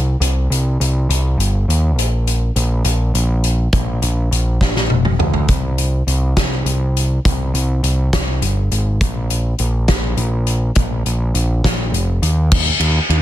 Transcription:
0.00 0.15 C2 medium
0.20 0.47 C2 medium
0.20 closed hi-hat medium
0.50 0.77 C2 medium
0.50 closed hi-hat medium
0.80 1.06 C2 medium
0.80 closed hi-hat medium
1.09 1.36 C2 medium
1.09 closed hi-hat medium
1.38 1.64 G1 medium
1.38 closed hi-hat medium
1.68 1.97 D#2 medium
1.68 closed hi-hat medium
1.97 2.50 A#1 medium
1.97 closed hi-hat medium
2.27 closed hi-hat medium
2.56 2.82 A#1 medium
2.56 closed hi-hat medium
2.84 3.11 A#1 medium
2.84 closed hi-hat medium
3.14 3.67 A#1 medium
3.14 closed hi-hat medium
3.44 closed hi-hat medium
3.73 4.00 A#1 medium
3.73 kick loud
3.73 closed hi-hat medium
4.02 4.29 A#1 medium
4.02 closed hi-hat medium
4.31 4.58 A#1 medium
4.31 closed hi-hat medium
4.61 4.87 A#1 medium
4.61 kick medium
4.61 snare soft
4.76 snare soft
4.90 5.17 F1 medium
4.90 high tom medium
5.05 mid tom medium
5.19 5.46 D2 medium
5.19 mid tom medium
5.34 floor tom medium
5.48 6.02 C2 medium
5.48 kick loud
5.48 closed hi-hat medium
5.78 closed hi-hat medium
6.07 6.34 C2 medium
6.07 closed hi-hat soft
6.37 6.63 C2 medium
6.37 kick medium
6.37 snare medium
6.37 closed hi-hat medium
6.65 7.18 C2 medium
6.65 closed hi-hat medium
6.97 closed hi-hat medium
7.25 7.51 C2 medium
7.25 kick medium
7.25 closed hi-hat medium
7.54 7.80 C2 medium
7.54 closed hi-hat medium
7.83 8.10 C2 medium
7.83 closed hi-hat medium
8.13 8.40 C2 medium
8.13 kick medium
8.13 snare loud
8.13 closed hi-hat medium
8.41 8.68 G1 medium
8.41 closed hi-hat medium
8.71 8.98 G#1 medium
8.71 closed hi-hat medium
9.01 9.53 A#1 medium
9.01 kick loud
9.01 closed hi-hat medium
9.30 closed hi-hat medium
9.59 9.86 A#1 medium
9.59 closed hi-hat medium
9.88 10.15 A#1 medium
9.88 kick medium
9.88 snare loud
9.88 closed hi-hat medium
10.17 10.70 A#1 medium
10.17 closed hi-hat medium
10.47 closed hi-hat medium
10.75 11.02 A#1 medium
10.75 kick loud
10.75 closed hi-hat medium
11.05 11.32 A#1 medium
11.05 closed hi-hat medium
11.34 11.61 A#1 medium
11.34 closed hi-hat medium
11.64 11.90 A#1 medium
11.64 kick medium
11.64 snare loud
11.64 closed hi-hat medium
11.92 12.19 F1 medium
11.92 closed hi-hat medium
12.22 12.51 D#2 medium
12.22 closed hi-hat medium
12.52 12.70 D#2 medium
12.52 kick loud
12.52 crash loud
12.80 12.98 D#2 medium
12.80 ride medium
13.09 13.21 D#2 medium
13.09 ride medium

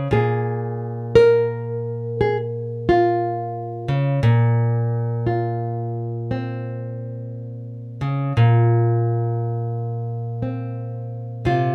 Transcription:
0.00 0.12 G#3 soft
0.00 0.12 C5 medium
0.11 3.89 A#2 medium
0.11 1.15 G#4 medium
1.15 2.18 A#4 loud
2.21 2.37 G#4 medium
2.89 5.25 F4 medium
3.88 4.19 C#3 medium
4.23 8.01 A#2 medium
5.27 11.45 F4 soft
6.31 10.41 C4 medium
8.01 8.32 C#3 medium
8.37 11.74 A#2 medium
10.42 11.74 C4 soft
11.45 11.74 C3 medium
11.45 11.74 F4 medium

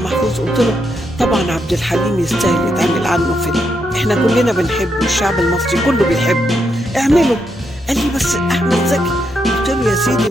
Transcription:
0.00 0.18 D#2 medium
0.11 0.22 D#3 soft
0.11 0.22 C#4 medium
0.11 0.22 G4 medium
0.11 0.22 C5 medium
0.22 0.93 A#1 medium
0.22 kick soft
0.22 open hi-hat soft
0.46 0.93 D#3 soft
0.46 0.94 C#4 soft
0.46 0.94 G4 soft
0.46 0.94 C5 medium
0.60 snare medium
0.60 closed hi-hat soft
0.84 open hi-hat soft
0.96 1.66 D#2 medium
0.96 kick soft
0.96 open hi-hat soft
1.20 1.32 D#3 medium
1.20 1.32 C#4 medium
1.20 1.32 G4 medium
1.20 1.33 C5 medium
1.20 kick soft
1.33 snare medium
1.33 closed hi-hat soft
1.57 open hi-hat soft
1.70 2.40 A#1 medium
1.70 kick soft
1.70 open hi-hat soft
1.94 2.05 D#3 medium
1.94 2.05 C#4 medium
1.94 2.05 G4 soft
1.94 2.06 C5 medium
2.31 2.70 F4 medium
2.31 snare medium
2.31 ride soft
2.42 3.13 G#1 medium
2.42 3.00 F#3 soft
2.42 3.00 C4 soft
2.72 3.07 F#4 medium
2.80 snare medium
2.80 closed hi-hat soft
3.04 open hi-hat soft
3.09 3.45 F4 medium
3.17 3.74 D#2 medium
3.17 kick soft
3.17 open hi-hat soft
3.46 3.81 F4 medium
3.54 snare medium
3.54 closed hi-hat soft
3.78 3.85 D#2 soft
3.83 4.15 F#4 medium
3.91 4.48 A1 medium
3.91 kick soft
3.91 open hi-hat soft
4.15 4.26 F#3 medium
4.15 4.27 C4 medium
4.15 4.27 D#4 medium
4.20 4.25 F#4 medium
4.28 4.41 F4 medium
4.28 snare medium
4.28 closed hi-hat soft
4.50 4.63 G#1 medium
4.50 open hi-hat soft
4.56 4.61 F#4 medium
4.64 5.21 C2 medium
4.64 kick soft
4.64 open hi-hat soft
4.69 4.79 A4 medium
4.92 5.02 A4 medium
5.01 5.18 C5 medium
5.01 snare medium
5.01 closed hi-hat soft
5.18 5.26 G#4 medium
5.25 5.37 D2 medium
5.25 open hi-hat soft
5.29 5.62 A#4 medium
5.38 6.08 D#2 medium
5.38 kick soft
5.38 open hi-hat soft
5.65 5.76 C#5 medium
5.75 6.01 A#4 medium
5.75 snare medium
5.75 closed hi-hat soft
5.99 6.47 D#3 medium
5.99 6.47 C#4 soft
5.99 6.47 G4 medium
5.99 6.47 C5 medium
5.99 open hi-hat soft
6.04 6.14 C5 medium
6.11 6.82 A#2 medium
6.11 kick soft
6.11 open hi-hat soft
6.17 6.49 C5 medium
6.49 snare medium
6.49 closed hi-hat soft
6.73 open hi-hat soft
6.85 7.56 G2 medium
6.85 kick soft
6.85 open hi-hat soft
7.10 7.22 G3 medium
7.10 7.22 D4 medium
7.10 7.22 F4 medium
7.10 7.23 A#4 medium
7.10 kick medium
7.22 snare medium
7.22 closed hi-hat soft
7.46 open hi-hat soft
7.59 8.16 C2 medium
7.59 kick soft
7.59 open hi-hat soft
7.96 snare medium
7.96 closed hi-hat soft
8.20 8.27 C2 soft
8.20 8.57 F4 medium
8.20 kick medium
8.20 ride medium
8.33 9.04 F2 medium
8.61 8.98 G4 medium
8.70 8.93 F3 soft
8.70 8.93 C4 soft
8.70 8.93 D#4 soft
8.70 8.94 G#4 medium
8.70 snare medium
8.70 closed hi-hat soft
8.95 9.08 F4 medium
8.95 open hi-hat soft
9.07 9.78 C2 medium
9.07 9.21 F4 medium
9.07 kick soft
9.07 open hi-hat soft
9.36 9.70 G4 medium
9.45 snare medium
9.45 closed hi-hat soft
9.68 9.82 G4 medium
9.68 open hi-hat soft
9.81 10.27 A#1 medium
9.81 kick soft
9.81 open hi-hat soft
9.86 10.08 G#4 medium
10.06 10.17 G#3 medium
10.06 10.18 D4 medium
10.06 10.21 F4 medium
10.06 10.18 G4 medium
10.18 10.27 G4 medium
10.18 snare medium
10.18 closed hi-hat soft

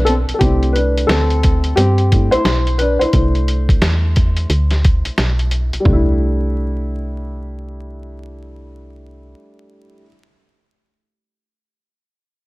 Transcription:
0.00 0.25 B1 medium
0.05 0.14 C4 medium
0.05 0.12 A4 medium
0.05 closed hi-hat medium
0.28 0.33 B1 soft
0.28 closed hi-hat soft
0.34 0.40 A4 medium
0.39 1.06 C2 loud
0.39 2.10 A3 soft
0.39 0.73 C4 medium
0.39 0.74 D4 soft
0.39 2.11 E4 medium
0.39 0.75 G4 medium
0.39 kick medium
0.39 closed hi-hat medium
0.63 closed hi-hat soft
0.73 1.07 D4 medium
0.73 1.09 B4 medium
0.73 closed hi-hat medium
0.98 closed hi-hat soft
1.07 1.74 D2 medium
1.07 1.74 C4 medium
1.07 1.72 A4 medium
1.07 snare loud
1.07 closed hi-hat medium
1.30 closed hi-hat soft
1.43 kick medium
1.43 closed hi-hat medium
1.64 closed hi-hat soft
1.76 2.30 G2 medium
1.76 2.30 C4 medium
1.76 2.34 G4 medium
1.76 closed hi-hat medium
1.98 closed hi-hat soft
2.11 2.42 A3 soft
2.11 2.42 D4 soft
2.11 2.32 E4 soft
2.11 kick medium
2.11 closed hi-hat medium
2.31 2.38 B1 soft
2.31 2.77 E4 medium
2.31 2.75 C5 medium
2.31 closed hi-hat medium
2.45 2.98 B1 medium
2.45 snare loud
2.45 closed hi-hat medium
2.67 closed hi-hat soft
2.78 3.00 D4 medium
2.78 2.99 B4 medium
2.78 closed hi-hat medium
2.99 3.06 B1 soft
2.99 3.13 E4 medium
2.99 5.13 C5 medium
2.99 closed hi-hat soft
3.13 3.78 C2 loud
3.13 5.82 A3 soft
3.13 5.83 D4 soft
3.13 5.83 E4 medium
3.13 kick medium
3.13 closed hi-hat medium
3.35 closed hi-hat soft
3.48 closed hi-hat medium
3.69 kick medium
3.69 closed hi-hat soft
3.82 4.46 E2 medium
3.82 snare loud
3.82 closed hi-hat medium
4.16 kick medium
4.16 closed hi-hat medium
4.37 closed hi-hat soft
4.50 5.03 D2 medium
4.50 closed hi-hat medium
4.71 snare soft
4.71 closed hi-hat soft
4.85 kick medium
4.85 closed hi-hat medium
5.05 5.11 B1 soft
5.05 closed hi-hat medium
5.18 5.71 B1 medium
5.18 snare loud
5.18 closed hi-hat medium
5.39 closed hi-hat soft
5.51 closed hi-hat medium
5.73 5.79 B1 soft
5.73 closed hi-hat soft
5.80 10.02 G3 medium
5.84 9.35 C2 loud
5.84 10.04 A3 medium
5.84 kick medium
5.84 floor tom medium
5.88 10.06 D4 medium
5.93 10.08 E4 medium

